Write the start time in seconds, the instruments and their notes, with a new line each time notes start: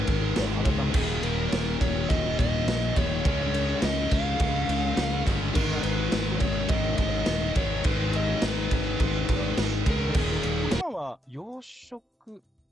Already playing: overdriven electric guitar G#2 D#3 G#3, distorted electric guitar G#2 D#3 G#3, lead electric guitar B4
0.07 fingered electric bass G#1, lead electric guitar A#4, kick, ride
0.36 fingered electric bass G#1, snare, ride
0.64 fingered electric bass C#2, overdriven electric guitar G#2 D#3 G#3, kick, ride
0.92 fingered electric bass D#1, overdriven electric guitar D#2 A#2 D#3, lead electric guitar G#4, kick, crash
1.22 fingered electric bass D#1, lead electric guitar A#4, ride
1.52 fingered electric bass D#1, snare, ride
1.81 fingered electric bass D#1, lead electric guitar C#5, kick, ride
2.09 fingered electric bass D#1, distorted electric guitar D#2 A#2 D#3, lead electric guitar D#5, kick, ride
2.39 fingered electric bass D#1, lead electric guitar D#5, kick, ride
2.66 fingered electric bass A#1, snare, ride
2.95 fingered electric bass D#1, overdriven electric guitar D#2 A#2 D#3, lead electric guitar C#5, kick, ride
3.24 fingered electric bass C#2, overdriven electric guitar C#3 G#3 C#4, lead electric guitar C#5, kick, ride
3.54 ride
3.82 fingered electric bass C#2, lead electric guitar D#5, snare, ride
4.11 fingered electric bass C#2, lead electric guitar F5, kick, ride
4.40 fingered electric bass C#2, distorted electric guitar C#3 G#3 C#4, kick, ride
4.68 fingered electric bass C#2, ride
4.97 fingered electric bass C#2, snare, ride
5.27 fingered electric bass G1, overdriven electric guitar C#3 G#3 C#4, kick, ride
5.54 fingered electric bass G#1, overdriven electric guitar G#2 D#3 G#3, lead electric guitar A#4, kick, crash
5.83 fingered electric bass G#1, lead electric guitar B4, ride
6.12 fingered electric bass G#1, snare, ride
6.40 fingered electric bass G#1, lead electric guitar C#5, kick, ride
6.68 fingered electric bass G#1, distorted electric guitar G#2 D#3 G#3, lead electric guitar D#5, kick, ride
6.97 fingered electric bass G#1, lead electric guitar D#5, kick, ride
7.26 fingered electric bass D#1, snare, ride
7.55 fingered electric bass G#1, overdriven electric guitar G#2 D#3 G#3, lead electric guitar C#5, kick, ride
7.84 fingered electric bass G#1, overdriven electric guitar G#2 D#3 G#3, lead electric guitar B4, kick, ride
8.13 lead electric guitar D#5, ride
8.42 fingered electric bass G#1, lead electric guitar B4, snare, ride
8.71 fingered electric bass G#1, lead electric guitar B4, kick, ride
8.99 fingered electric bass G#1, distorted electric guitar G#2 D#3 G#3, kick, ride
9.28 fingered electric bass G#1, kick, ride
9.57 fingered electric bass G#1, snare, ride
9.86 fingered electric bass C#2, overdriven electric guitar G#2 D#3 G#3, kick, ride
9.90 lead electric guitar A#4
10.14 fingered electric bass D#1, overdriven electric guitar D#2 A#2 D#3, lead electric guitar G#4, kick, crash
10.43 fingered electric bass D#1, ride
10.71 fingered electric bass D#1, lead electric guitar A#4, snare, ride